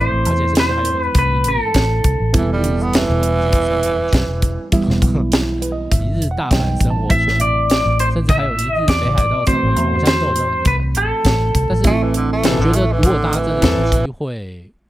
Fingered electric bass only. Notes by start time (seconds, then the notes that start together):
Already playing: A1
0.12 A1
0.26 E2
1.15 C2
1.44 A1
1.74 A1
2.04 C2
2.20 A1
2.34 E1
3.09 E1
4.13 B1
4.28 E1
4.88 E1
5.02 B1
5.91 G1
6.21 E1
6.51 B1
6.80 A1
7.10 A1
7.85 A1
8.88 E2
9.04 A1
9.63 A1
9.76 E2
10.65 C2
10.95 A1
11.25 A1
11.54 C2
11.70 A1
12.58 A1
13.62 E2
13.77 A1